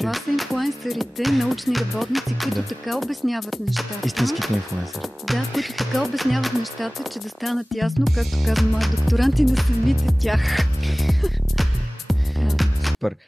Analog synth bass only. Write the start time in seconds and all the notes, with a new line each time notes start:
0.00 D2
0.25 D2
0.50 D2
0.91 D2
1.26 A1
1.76 D2
2.27 D2
2.52 D2
2.92 D2
3.43 D1
4.03 D2
4.28 D2
4.53 D2
4.94 D2
5.29 A1
5.80 D2
6.30 D2
6.55 D2
6.95 D2
7.20 D1
8.07 D2
8.32 D2
8.57 D2
8.97 D2
9.33 A1
9.83 D2
10.33 D2
10.59 D2
10.99 D2
11.24 D1
12.10 D2
12.35 D2
12.60 D2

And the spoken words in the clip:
Това са инфлуенсърите, научни работници, които да. така обясняват нещата. Истинските инфлуенсъри. Да, които така обясняват нещата, че да станат ясно, както каза моят докторант и на самите тях. да. Супер.